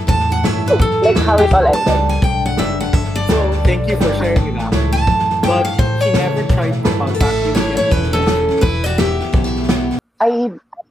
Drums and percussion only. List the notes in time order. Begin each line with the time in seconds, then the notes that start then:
0.08 kick, snare
0.19 snare
0.31 snare
0.44 snare, hi-hat pedal
0.66 snare
0.80 kick, snare
0.91 snare
1.02 snare
1.16 snare, hi-hat pedal
1.38 snare
1.51 kick, snare
1.73 snare
1.86 snare, hi-hat pedal
2.09 snare
2.22 kick, snare
2.44 snare
2.57 snare, hi-hat pedal
2.80 snare
2.93 kick, snare
3.04 snare
3.15 snare
3.29 snare, hi-hat pedal
3.51 snare
3.65 kick, snare
3.87 snare
4.00 snare, hi-hat pedal
4.23 snare
4.36 kick, snare
4.58 snare
4.72 snare, hi-hat pedal
4.94 snare
5.07 kick, snare
5.19 snare
5.29 snare
5.43 snare, hi-hat pedal
5.65 snare
5.78 kick, snare
6.01 snare
6.14 snare, hi-hat pedal
6.35 snare
6.49 kick, snare
6.61 snare
6.71 snare
6.85 snare, hi-hat pedal
7.07 snare
7.20 kick, snare, crash
7.43 snare
7.56 snare, hi-hat pedal
7.78 snare
7.91 kick, snare
8.03 snare
8.14 snare
8.20 snare
8.27 snare, hi-hat pedal
8.49 snare
8.56 snare
8.63 kick, snare
8.85 snare
8.98 snare, hi-hat pedal
9.20 snare
9.34 kick, snare
9.45 snare
9.55 snare
9.63 snare
9.69 snare, hi-hat pedal
9.91 snare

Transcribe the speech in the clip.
like how it all ended. So thank you for sharing that. But he never tried to contact you again when you left? I